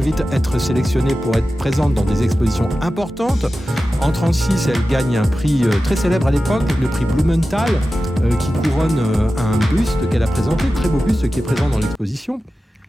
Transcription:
Already playing: F3 C4 F4 A4
0.01 high conga, shaker
0.11 F1 F3 C4 F4 A4, shaker
0.26 F2, shaker
0.36 A3, kick, high conga, shaker
0.51 C4 F4 A4, shaker
0.61 F3, high conga, shaker
0.75 A3, mid tom, high conga, shaker
0.85 kick, shaker
0.99 A3 C4 F4 A4, high conga, shaker
1.10 D#4, finger snap, shaker
1.24 A4, shaker
1.34 F1 C4 F4 A4, finger snap, kick, shaker
1.49 shaker
1.58 low conga, shaker
1.73 F2 C4 F4 A4, finger snap, kick, high conga, shaker
1.83 A3, kick, shaker
1.97 high conga, low conga, shaker
2.07 F1 F3 C4 F4 A4, mid tom, shaker
2.21 F2, shaker
2.31 A3, kick, shaker
2.46 C4 F4 A4, shaker
2.55 F3, low conga, shaker
2.70 F1 A3, high conga, shaker
3.29 A#1 G#3 A#3 C#4 G#4 A#4, kick, crash, shaker
3.44 shaker
3.53 open hi-hat, low conga, shaker
3.67 A#2 C#4 G#4 A#4, high conga, shaker
3.77 A#3, finger snap, kick, clap, shaker
3.93 high conga, shaker
4.02 A#1 F3 C#4 G#4 A#4, open hi-hat, shaker
4.16 A#2, shaker
4.26 kick, high conga, shaker
4.41 C#4 G#4 A#4, shaker
4.50 F3, open hi-hat, high conga, shaker
4.65 A#3, mid tom, high conga, shaker
4.75 finger snap, kick, clap, shaker
4.89 G#3 C#4 G#4 A#4, high conga, shaker
4.99 D#4, open hi-hat, shaker
5.13 A#4, shaker
5.23 A#1 C#4 G#4 A#4, kick, shaker
5.39 shaker
5.48 open hi-hat, shaker
5.62 A#2 C#4 G#4 A#4, high conga, shaker
5.72 A#3, finger snap, kick, clap, shaker
5.86 high conga, shaker
5.97 A#1 F3 C#4 G#4 A#4, open hi-hat, shaker
6.11 A#2, shaker
6.21 G#3, kick, shaker
6.36 C#4 G#4 A#4, shaker
6.45 F3, open hi-hat, low conga, shaker
6.60 A#1 A#3, high conga, shaker
6.68 finger snap, kick, clap, high conga, shaker
6.84 G#3 C#4 G#4 A#4, mid tom, shaker
6.94 D#4, open hi-hat, shaker
7.09 A#4, high conga, low conga, shaker
7.18 F1 F3 C4 F4 A4, kick, shaker
7.34 shaker
7.42 open hi-hat, low conga, shaker
7.57 F2 C4 F4 A4, high conga, shaker
7.67 A3, finger snap, kick, clap, shaker
7.81 high conga, shaker
7.92 F1 F3 C4 F4 A4, open hi-hat, shaker
8.06 F2, shaker
8.16 A3, kick, high conga, shaker
8.31 C4 F4 A4, shaker
8.40 F3, open hi-hat, high conga, shaker
8.55 A3, mid tom, high conga, shaker
8.65 finger snap, kick, clap, shaker
8.79 A3 C4 F4 A4, high conga, shaker
8.89 D#4, open hi-hat, shaker
9.04 A4, shaker
9.14 F1 C4 F4 A4, kick, shaker
9.29 shaker
9.38 open hi-hat, shaker
9.53 F2 C4 F4 A4, high conga, shaker
9.62 A3, finger snap, kick, clap, shaker
9.77 high conga, low conga, shaker
9.87 F1 F3 C4 F4 A4, open hi-hat, shaker
10.02 F2, shaker
10.11 A3, kick, shaker
10.26 C4 F4 A4, shaker
10.35 F3, open hi-hat, low conga, shaker
10.50 F1 A3, high conga, shaker
10.60 finger snap, kick, clap, high conga, shaker
10.74 A3 C4 F4 A4, mid tom, shaker
10.84 D#4, open hi-hat, shaker
10.99 A4, high conga, low conga, shaker
11.09 A#1 G#3 A#3 C#4 G#4 A#4, kick, shaker
11.23 shaker
11.33 open hi-hat, low conga, shaker
11.48 A#2 C#4 G#4 A#4, high conga, shaker
11.57 A#3, finger snap, kick, clap, shaker
11.72 high conga, shaker
11.82 A#1 F3 C#4 G#4 A#4, open hi-hat, shaker

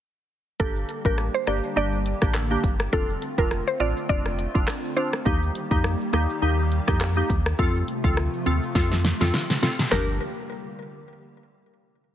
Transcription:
0.60 G1 D3 G3 A#3 D4 G4 A4, kick, shaker
0.76 shaker
0.89 closed hi-hat, shaker
1.05 A1 A#3 D4 G4 A#4, kick, shaker
1.18 cross-stick, shaker
1.34 C5, shaker
1.47 G1 A#3 D4 G4 D5, cross-stick, closed hi-hat, shaker
1.63 shaker
1.76 G1 A#3 D4 G4 D5, shaker
1.93 shaker
2.06 closed hi-hat, shaker
2.22 A1 A#3 D4 G4, kick, cross-stick, shaker
2.34 cross-stick, clap, shaker
2.51 A#3 D4 G4, shaker
2.64 G1, kick, closed hi-hat, shaker
2.80 cross-stick, shaker
2.93 F1 A3 C4 D4 F4 A4, kick, shaker
3.09 shaker
3.22 closed hi-hat, shaker
3.38 F1 C4 D4 F4 A#4, kick, shaker
3.51 cross-stick, shaker
3.67 C5, shaker
3.80 A1 C4 D4 F4 D5, closed hi-hat, shaker
3.97 shaker
4.09 F1 C4 D4 F4 D5, kick, shaker
4.26 cross-stick, shaker
4.39 closed hi-hat, shaker
4.54 F1 C4 D4 F4, kick, shaker
4.68 cross-stick, clap, shaker
4.84 shaker
4.96 C4 D4 F4 C5, closed hi-hat, shaker
5.13 cross-stick, shaker
5.25 D#2 D#3 G3 A#3 D#4 G4, kick, shaker
5.43 shaker
5.55 closed hi-hat, shaker
5.71 F2 A#3 D#4 G4, kick, shaker
5.84 cross-stick, shaker
6.01 shaker
6.13 D#2 A#3 D#4 G4, cross-stick, closed hi-hat, shaker
6.30 shaker
6.42 D#2 A#3 D#4 G4, shaker
6.59 shaker
6.72 closed hi-hat, shaker
6.87 F2 A#3 D#4 G4, kick, cross-stick, shaker
7.01 cross-stick, clap, shaker
7.17 A#3 D#4 G4, shaker
7.30 D#2, kick, closed hi-hat, shaker
7.46 cross-stick, shaker
7.59 F2 C3 F3 A3 C4 F4 A4, kick, shaker
7.75 shaker
7.88 closed hi-hat, shaker
8.04 D2 C4 F4 A4, kick, shaker
8.17 cross-stick, shaker
8.34 shaker
8.46 D#2 C4 F4 A4, closed hi-hat, shaker
8.63 shaker
8.75 F2 C4 F4 A4, kick, snare, shaker
8.92 snare, shaker
9.05 snare, closed hi-hat, shaker
9.21 F2 C4 F4 A4, snare, shaker
9.34 snare, shaker
9.50 snare, shaker
9.62 C4 F4 A4, snare, closed hi-hat, shaker
9.79 snare, shaker
9.91 G1 D3 G3 A#3 D4 G4 A#4, snare, clap, floor tom

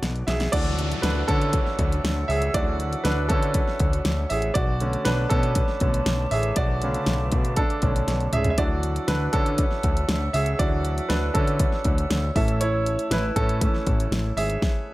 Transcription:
Already playing: F#3 B3 C#4 D4 F#4 A4 B4 D5
0.03 B1, snare, closed hi-hat
0.16 closed hi-hat
0.27 B1 G#4 E5, snare, closed hi-hat
0.40 snare, closed hi-hat
0.52 D2 E3 F#3 D4 F#4 D5 E5 F#5 E6, kick, closed hi-hat, crash, downlifter
0.79 closed hi-hat
0.92 closed hi-hat
1.02 D2 D4 B4, snare, closed hi-hat
1.28 D3 C#4 A4, kick, closed hi-hat
1.42 closed hi-hat
1.53 kick, closed hi-hat
1.66 snare
1.79 D2, kick, closed hi-hat
1.92 closed hi-hat
2.04 D2, snare, closed hi-hat
2.28 C#2 G#4 E5, open hi-hat
2.42 closed hi-hat
2.54 D2 E3 F#3 D4 F#4 D5, kick, closed hi-hat
2.80 closed hi-hat
2.93 closed hi-hat
3.04 D2 D4 B4, snare, closed hi-hat
3.29 D3 C#4 A4, kick, closed hi-hat
3.43 closed hi-hat
3.54 kick, closed hi-hat
3.68 snare
3.80 D2, kick, closed hi-hat
3.93 closed hi-hat
4.05 D2, snare, closed hi-hat
4.30 A1 G#4 E5, open hi-hat
4.42 closed hi-hat
4.54 B1 F#4 B4 D5 A5 D6, kick, closed hi-hat
4.80 D3 A3 C#4, closed hi-hat
4.93 closed hi-hat
5.05 B1 D4 B4, snare, closed hi-hat
5.29 B2 C#4 A4, kick, closed hi-hat
5.43 closed hi-hat
5.55 kick, closed hi-hat
5.68 snare
5.80 B1 D3 A3 C#4, kick, closed hi-hat
5.94 closed hi-hat
6.06 B1, snare, closed hi-hat
6.31 A1 G#4 E5, open hi-hat
6.43 closed hi-hat
6.56 B1 F#4 D5, kick, closed hi-hat
6.82 C#3 D3 A3, closed hi-hat
6.94 closed hi-hat
7.06 B1, snare, closed hi-hat
7.32 B2, kick, closed hi-hat
7.45 closed hi-hat
7.56 D4 A4, kick, closed hi-hat
7.70 closed hi-hat
7.82 B1 D3 A3 C#4, kick, closed hi-hat
7.96 closed hi-hat
8.08 B1, snare, closed hi-hat
8.20 closed hi-hat
8.33 C#2 G#4 E5, closed hi-hat, mid tom
8.44 closed hi-hat, floor tom
8.50 E5
8.58 D2 E3 F#3 D4 F#4 D5 E5 F#5 E6, kick, closed hi-hat
8.83 closed hi-hat
8.96 closed hi-hat
9.08 D2 D4 B4, snare, closed hi-hat
9.33 D3 C#4 A4, kick, closed hi-hat
9.46 closed hi-hat
9.58 kick, closed hi-hat
9.71 snare
9.83 D2, kick, closed hi-hat
9.97 closed hi-hat
10.09 D2, snare, closed hi-hat
10.33 C#2 G#4 E5, open hi-hat
10.46 closed hi-hat
10.59 D2 E3 F#3 D4 F#4 D5, kick, closed hi-hat
10.85 closed hi-hat
10.98 closed hi-hat
11.09 D2 D4 B4, snare, closed hi-hat
11.34 D3 C#4 A4, kick, closed hi-hat
11.47 closed hi-hat
11.60 kick, closed hi-hat
11.72 snare
11.84 D2, kick, closed hi-hat
11.98 closed hi-hat
12.10 D2, snare, closed hi-hat
12.36 A1 E3 A3 C#4 A4 C#5 E5 A5, kick, open hi-hat
12.48 closed hi-hat
12.61 E4 C#5, closed hi-hat
12.86 closed hi-hat
12.99 closed hi-hat
13.11 A1 E4 B4, snare, closed hi-hat
13.36 A2 C#4 A4, kick, closed hi-hat
13.49 closed hi-hat
13.61 E3 A3 C#4, kick, closed hi-hat
13.74 snare
13.87 A1, kick, closed hi-hat
14.00 closed hi-hat
14.11 A1, snare, closed hi-hat
14.37 G#1 G#4 E5, open hi-hat
14.50 closed hi-hat
14.62 kick, snare

